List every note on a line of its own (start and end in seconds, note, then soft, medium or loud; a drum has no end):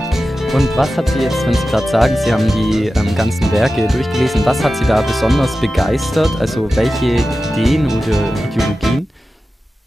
0.00 1.04 E3 medium
0.00 0.82 A3 medium
0.00 0.13 C4 medium
0.00 0.14 D4 medium
0.00 1.07 E4 medium
0.00 0.13 F4 medium
0.00 0.09 A5 medium
0.00 shekere soft
0.11 0.22 E2 medium
0.11 1.07 C4 medium
0.11 0.20 A4 medium
0.11 0.35 A4 medium
0.11 kick medium
0.11 snare medium
0.11 muted conga soft
0.11 high conga medium
0.11 shekere medium
0.16 0.36 E4 medium
0.24 0.44 C2 medium
0.35 1.04 C3 medium
0.35 muted clean electric guitar stroke medium
0.35 muted conga soft
0.35 shekere medium
0.40 0.88 E4 medium
0.40 0.85 A4 medium
0.47 0.56 A4 medium
0.47 snare medium
0.47 shekere soft
0.59 0.83 G1 medium
0.59 0.68 A5 medium
0.59 kick medium
0.59 shekere medium
0.71 0.80 A5 medium
0.71 snare soft
0.82 0.93 C3 medium
0.82 1.04 A3 medium
0.82 0.92 A4 medium
0.82 1.30 C5 loud
0.82 snare medium
0.82 muted conga soft
0.82 high conga medium
0.82 shekere medium
0.86 1.32 G4 medium
1.05 1.77 C2 loud
1.05 1.53 C3 medium
1.05 1.52 E3 medium
1.05 1.77 G3 medium
1.05 2.01 D4 medium
1.05 2.96 E4 medium
1.05 1.16 C5 medium
1.05 kick medium
1.05 muted conga soft
1.05 shekere medium
1.19 1.27 E5 medium
1.19 snare medium
1.19 shekere soft
1.30 1.80 C5 loud
1.30 1.39 C6 medium
1.30 snare medium
1.30 high conga medium
1.30 shekere medium
1.37 1.81 G4 medium
1.44 1.51 C5 medium
1.53 2.48 E3 medium
1.53 1.63 C6 medium
1.53 kick medium
1.53 high conga medium
1.53 shekere medium
1.66 1.74 C6 medium
1.66 snare medium
1.66 shekere soft
1.77 1.88 A1 medium
1.77 2.96 G3 medium
1.77 2.72 D5 loud
1.77 1.87 C6 medium
1.77 shekere medium
1.81 2.73 G4 medium
1.89 muted clean electric guitar stroke medium
2.01 2.11 G2 medium
2.01 2.93 D4 medium
2.01 2.10 C5 medium
2.01 kick medium
2.01 snare medium
2.01 shekere medium
2.11 2.32 C2 medium
2.11 shekere soft
2.24 2.93 G2 medium
2.24 2.33 C6 medium
2.24 snare soft
2.24 muted conga soft
2.24 shekere medium
2.36 2.45 C5 medium
2.36 snare medium
2.36 shekere soft
2.48 2.72 A1 medium
2.48 2.72 D3 medium
2.48 2.58 C6 medium
2.48 kick medium
2.48 high conga medium
2.48 shekere loud
2.60 2.68 C6 medium
2.60 snare soft
2.60 shekere soft
2.70 2.82 C3 medium
2.70 2.80 C5 medium
2.70 muted conga soft
2.70 low conga medium
2.70 shekere medium
2.85 shekere soft
2.95 3.65 F2 medium
2.95 4.81 F2 medium
2.95 3.04 A4 medium
2.95 kick medium
2.95 shekere loud
3.06 3.15 F5 medium
3.06 snare medium
3.06 shekere soft
3.17 3.26 A5 medium
3.17 snare medium
3.17 shekere medium
3.30 3.38 A4 medium
3.30 shekere soft
3.42 4.81 F3 medium
3.42 3.65 C4 medium
3.42 3.65 E4 medium
3.42 3.51 A5 medium
3.42 kick medium
3.42 high conga loud
3.42 shekere medium
3.53 3.62 A5 medium
3.53 snare medium
3.63 3.76 D2 medium
3.63 3.92 D4 medium
3.63 3.73 A5 medium
3.63 shekere medium
3.68 4.61 A3 medium
3.68 3.92 F4 medium
3.76 3.85 A5 medium
3.76 shekere soft
3.88 4.00 C2 medium
3.88 4.14 F4 medium
3.88 3.97 A4 medium
3.88 4.14 A4 loud
3.88 kick medium
3.88 snare medium
3.88 muted conga soft
3.88 high conga medium
3.88 shekere medium
3.92 5.79 C4 medium
4.02 4.22 F2 medium
4.12 4.82 C3 medium
4.12 4.58 A4 loud
4.12 4.21 A5 medium
4.12 snare soft
4.12 muted conga soft
4.12 shekere medium
4.16 4.59 F4 medium
4.23 4.32 A4 medium
4.23 snare medium
4.23 shekere soft
4.34 4.61 D2 medium
4.34 4.44 A5 medium
4.34 kick medium
4.34 shekere medium
4.47 4.56 A5 medium
4.47 snare soft
4.47 shekere soft
4.57 4.70 F3 medium
4.57 4.67 A4 medium
4.57 snare medium
4.57 muted conga soft
4.57 high conga medium
4.62 4.82 A3 medium
4.62 5.05 E4 medium
4.62 5.05 G4 loud
4.81 5.53 C2 loud
4.81 5.31 C3 medium
4.81 4.91 C5 medium
4.81 kick medium
4.81 muted conga soft
4.81 shekere medium
4.93 5.03 E5 medium
4.93 snare medium
4.93 shekere soft
5.04 5.55 G4 loud
5.04 5.14 C6 medium
5.04 snare medium
5.04 shekere medium
5.09 5.56 E4 medium
5.17 5.26 C5 medium
5.17 shekere soft
5.29 7.19 E3 medium
5.29 5.39 C6 medium
5.29 kick medium
5.29 snare soft
5.29 high conga loud
5.29 shekere medium
5.42 5.51 C6 medium
5.42 snare medium
5.53 5.64 A1 medium
5.53 6.49 C4 medium
5.53 6.48 E4 medium
5.53 5.63 C6 medium
5.53 shekere medium
5.66 5.75 C6 medium
5.76 5.87 G2 medium
5.76 6.70 D4 medium
5.76 5.86 C5 medium
5.76 kick medium
5.76 snare medium
5.76 shekere medium
5.87 6.09 C2 medium
6.00 6.69 G2 medium
6.00 6.09 C6 medium
6.00 snare soft
6.00 muted conga soft
6.00 shekere medium
6.12 6.21 C5 medium
6.12 snare medium
6.12 shekere soft
6.24 6.48 A1 medium
6.24 6.33 C6 medium
6.24 kick medium
6.24 high conga medium
6.24 shekere loud
6.36 shekere soft
6.47 6.58 C3 medium
6.47 6.72 G3 medium
6.47 6.57 C5 medium
6.47 muted conga soft
6.47 low conga medium
6.47 shekere medium
6.70 7.41 C2 loud
6.70 7.19 C3 medium
6.70 7.22 E4 medium
6.70 6.80 A4 loud
6.70 kick medium
6.70 muted conga soft
6.70 shekere loud
6.77 7.24 C4 medium
6.77 6.91 E5 medium
6.83 snare medium
6.83 shekere soft
6.92 7.03 A5 medium
6.92 snare medium
6.92 shekere medium
7.06 7.15 A4 medium
7.06 shekere soft
7.16 8.60 E3 medium
7.16 7.26 A5 medium
7.16 kick medium
7.16 snare soft
7.16 high conga medium
7.16 shekere medium
7.21 7.69 A3 medium
7.21 7.68 D4 medium
7.29 7.38 A5 medium
7.29 snare medium
7.40 7.52 G1 medium
7.40 7.50 A5 medium
7.40 shekere medium
7.44 8.37 A3 medium
7.52 7.61 A5 medium
7.52 shekere soft
7.63 7.76 E2 loud
7.63 8.14 E4 medium
7.63 7.73 A4 medium
7.63 kick medium
7.63 snare medium
7.63 muted conga soft
7.63 high conga medium
7.63 shekere medium
7.67 8.12 C4 medium
7.67 muted nylon-string guitar stroke medium
7.79 7.99 C2 medium
7.88 8.61 C3 medium
7.88 7.98 A5 medium
7.88 muted conga soft
7.88 shekere medium
8.00 8.09 A4 medium
8.00 snare medium
8.12 8.39 G1 medium
8.12 8.57 C4 medium
8.12 8.58 E4 medium
8.12 8.21 A5 medium
8.12 kick medium
8.12 shekere medium
8.24 8.33 A5 medium
8.24 shekere soft
8.35 8.48 C3 medium
8.35 8.58 A3 medium
8.35 8.45 A4 medium
8.35 snare medium
8.35 muted conga soft
8.35 high conga medium
8.58 8.69 C2 medium
8.58 8.68 D3 medium
8.58 8.69 E3 loud
8.58 8.68 G3 medium
8.58 8.65 C4 loud
8.58 8.66 E4 loud
8.58 8.67 E5 loud
8.58 8.67 G5 medium
8.58 8.68 C6 medium
8.58 kick medium
8.58 snare medium
8.58 high conga loud
8.58 shekere loud
8.82 8.92 C2 medium
8.82 8.93 D3 medium
8.82 8.93 E3 loud
8.82 8.93 G3 loud
8.82 8.89 C4 medium
8.82 8.90 E4 loud
8.82 8.91 E5 medium
8.82 8.91 G5 medium
8.82 8.91 C6 medium
8.82 kick medium
8.82 snare medium
8.82 high conga loud
8.82 shekere loud